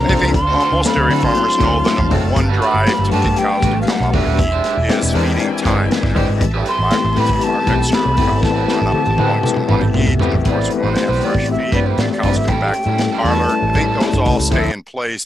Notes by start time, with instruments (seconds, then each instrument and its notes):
Already playing: tine electric piano F3 A#3 C4 C#4 D4 G4 A4, string section D4 A#4 C5 F5, flute A#5
0.08 fingered electric bass C2, tine electric piano F3 A#3 C4 D4 A4, clean electric guitar F3 C4 D4 A4, kick, open hi-hat
0.21 fingered electric bass C#2, muted clean electric guitar stroke
0.34 fingered electric bass D2, string section A5, flute C6, muted clean electric guitar stroke, kick, closed hi-hat
0.47 clean electric guitar A3 C4 F#4 A4
0.59 clean electric guitar A3 C4 F#4 A4, closed hi-hat
0.72 fingered electric bass D2, muted clean electric guitar stroke
0.84 tine electric piano F#3 A3 C4 D4 A4, flute B5, snare, closed hi-hat
0.97 fingered electric bass D2, muted clean electric guitar stroke
1.09 fingered electric bass D3, tine electric piano F#3 A3 C4 D4 E4, clean electric guitar A3 C4 F#4 A4, open hi-hat
1.17 tine electric piano F#4
1.23 flute C6, muted clean electric guitar stroke, kick
1.35 closed hi-hat
1.47 muted clean electric guitar stroke
1.60 fingered electric bass D2, clean electric guitar A3 C4 F#4 A4, kick, closed hi-hat
1.72 muted clean electric guitar stroke
1.85 muted clean electric guitar stroke, snare, closed hi-hat
1.98 fingered electric bass E2, muted clean electric guitar stroke, kick
2.11 fingered electric bass F1, tine electric piano F#3 A3 C4 D4 A4, clean electric guitar A3 C4 F#4 A4, kick, open hi-hat
2.24 fingered electric bass F#1, muted clean electric guitar stroke
2.36 fingered electric bass G1, string section G4 B4, muted clean electric guitar stroke, kick, closed hi-hat
2.49 clean electric guitar A3 D4 F#4 B4
2.61 clean electric guitar A3 D4 F#4 B4, flute B5, closed hi-hat
2.74 fingered electric bass G1, muted clean electric guitar stroke
2.86 tine electric piano F#3 A3 B3 D4 G4, snare, closed hi-hat
2.99 fingered electric bass G1, muted clean electric guitar stroke
3.11 fingered electric bass G2, tine electric piano G3 A3 B3 D4 G4, clean electric guitar A3 D4 F#4 B4, flute A5, open hi-hat
3.25 muted clean electric guitar stroke, kick
3.36 flute G5, closed hi-hat
3.51 muted clean electric guitar stroke
3.62 fingered electric bass A1, clean electric guitar A3 D4 F#4 B4, kick, closed hi-hat
3.75 muted clean electric guitar stroke
3.82 flute F5
3.87 flute F#5, muted clean electric guitar stroke, snare, closed hi-hat
4.00 fingered electric bass B1, muted clean electric guitar stroke, snare
4.13 fingered electric bass E1, tine electric piano F#3 A3 B3 D4 G4, clean electric guitar A3 D4 F#4 B4, flute E5, kick, open hi-hat
4.25 fingered electric bass D#1, clean electric guitar A3 D4 F#4 B4
4.37 fingered electric bass E1, string section E4 D5 E5 G#5, muted clean electric guitar stroke, kick, closed hi-hat
4.52 clean electric guitar G#3 D4 G4 C5
4.64 clean electric guitar G#3 D4 G4 C5, snare, closed hi-hat
4.77 fingered electric bass E1, muted clean electric guitar stroke
4.88 tine electric piano E3 G#3 C4 D4 G4, snare, closed hi-hat
5.02 fingered electric bass E1, muted clean electric guitar stroke
5.14 fingered electric bass E2, tine electric piano E3 G#3 C4 D4 A#4, clean electric guitar G#3 D4 G4 C5, open hi-hat
5.27 muted clean electric guitar stroke
5.40 closed hi-hat
5.53 muted clean electric guitar stroke
5.65 fingered electric bass G1, clean electric guitar G#3 D4 G4 C5, kick, closed hi-hat
5.78 muted clean electric guitar stroke
5.91 muted clean electric guitar stroke, snare, closed hi-hat
6.03 fingered electric bass G#1, muted clean electric guitar stroke, kick, snare
6.15 fingered electric bass G1, tine electric piano E3 G#3 C4 D4 G4, clean electric guitar G#3 D4 G4 C5, kick, open hi-hat
6.28 fingered electric bass G#1, muted clean electric guitar stroke
6.39 fingered electric bass A1, string section G4 A4 A5, muted clean electric guitar stroke, kick, closed hi-hat
6.54 clean electric guitar G3 C4 E4 B4
6.66 clean electric guitar G3 C4 E4 B4, flute C6, closed hi-hat
6.79 fingered electric bass A1, muted clean electric guitar stroke
6.91 tine electric piano E3 A3 B3 C4 G4, snare, closed hi-hat
7.04 fingered electric bass A1, muted clean electric guitar stroke
7.16 fingered electric bass A2, tine electric piano E3 A3 B3 C4 G4, clean electric guitar G3 C4 E4 B4, flute B5, open hi-hat
7.29 muted clean electric guitar stroke, kick
7.41 flute A5, closed hi-hat
7.55 muted clean electric guitar stroke
7.67 fingered electric bass B1, clean electric guitar G3 C4 E4 B4, kick, closed hi-hat
7.80 muted clean electric guitar stroke
7.92 flute B5, muted clean electric guitar stroke, snare, closed hi-hat
8.05 fingered electric bass C2, muted clean electric guitar stroke
8.17 fingered electric bass G1, tine electric piano E3 A3 B3 C4 E4, clean electric guitar G3 C4 E4 B4, kick, open hi-hat
8.30 fingered electric bass G#1, muted clean electric guitar stroke
8.43 fingered electric bass A1, flute A5, muted clean electric guitar stroke, kick, snare
8.55 clean electric guitar G3 C4 E4 B4
8.68 clean electric guitar G3 C4 E4 B4, snare
8.80 fingered electric bass A1, muted clean electric guitar stroke
8.92 tine electric piano E3 A3 B3 C4 G4, high tom
9.06 fingered electric bass A1, muted clean electric guitar stroke
9.18 fingered electric bass A2, tine electric piano E3 A3 B3 C4 F#4, clean electric guitar G3 C4 E4 B4, high tom
9.26 tine electric piano G4
9.32 muted clean electric guitar stroke
9.43 mid tom
9.57 muted clean electric guitar stroke, mid tom
9.69 fingered electric bass A1, clean electric guitar G3 C4 E4 B4, mid tom
9.81 muted clean electric guitar stroke, mid tom
9.94 fingered electric bass B1, muted clean electric guitar stroke, mid tom
10.07 fingered electric bass C2, muted clean electric guitar stroke, floor tom
10.19 tine electric piano E3 A3 B3 C4 G4, clean electric guitar G3 C4 E4 B4, floor tom
10.32 fingered electric bass A1, muted clean electric guitar stroke, floor tom
10.44 fingered electric bass A1, string section C3 A3 G4, tine electric piano E3 A3 B3 C4 F4, clean electric guitar G3 C4 E4 B4, kick, closed hi-hat
10.49 tine electric piano G4, flute D5
10.70 muted clean electric guitar stroke, closed hi-hat
10.74 flute C5
10.83 fingered electric bass A1, clean electric guitar G3 C4 E4 B4
10.96 muted clean electric guitar stroke, snare, closed hi-hat
11.09 fingered electric bass B1, tine electric piano E3 A3 B3 C4 F#4, clean electric guitar G3 C4 E4 B4
11.16 tine electric piano G4
11.21 clean electric guitar G3 C4 E4 B4, flute D5, open hi-hat
11.34 fingered electric bass A1, muted clean electric guitar stroke, kick
11.46 muted clean electric guitar stroke, closed hi-hat
11.51 flute E5
11.60 muted clean electric guitar stroke
11.72 fingered electric bass G2, tine electric piano E3 A3 B3 C4 A4, clean electric guitar G3 C4 E4 B4, flute D5, kick, closed hi-hat
11.85 clean electric guitar G3 C4 E4 B4, flute C5
11.98 fingered electric bass A2, flute D5, snare, closed hi-hat
12.11 flute D5, muted clean electric guitar stroke, snare
12.23 fingered electric bass G2, tine electric piano E3 A3 B3 C4 D4, clean electric guitar G3 C4 E4 B4, kick, open hi-hat
12.36 fingered electric bass G#1, flute E5, muted clean electric guitar stroke
12.48 fingered electric bass A1, clean electric guitar G3 C#4 E4 A4, string section C#4, flute G5, kick, closed hi-hat
12.74 muted clean electric guitar stroke, closed hi-hat
12.86 fingered electric bass A2, tine electric piano G3 A3 C#4 E4 A4, clean electric guitar G3 C#4 E4 A4
12.98 muted clean electric guitar stroke, snare, closed hi-hat
13.12 clean electric guitar G3 C#4 E4 A4
13.24 fingered electric bass E2, clean electric guitar G3 C#4 E4 A4, flute A5, open hi-hat
13.37 tine electric piano G3 A3 C#4 E4 B4, muted clean electric guitar stroke
13.49 muted clean electric guitar stroke, closed hi-hat
13.62 fingered electric bass A1, muted clean electric guitar stroke
13.75 fingered electric bass A2, clean electric guitar G3 C#4 E4 A4, kick, closed hi-hat
13.87 clean electric guitar G3 C#4 E4 A4
14.00 tine electric piano G3 A3 C#4 E4 G4, muted clean electric guitar stroke, snare, closed hi-hat
14.13 fingered electric bass G2, muted clean electric guitar stroke, kick
14.25 fingered electric bass C2, kick, open hi-hat
14.39 fingered electric bass C#2, muted clean electric guitar stroke
14.50 fingered electric bass D2, string section D3 F3 C4 E4, tine electric piano F3 C4 D4 E4 G#4, clean electric guitar F3 C4 E4 A4, kick, closed hi-hat
14.57 tine electric piano A4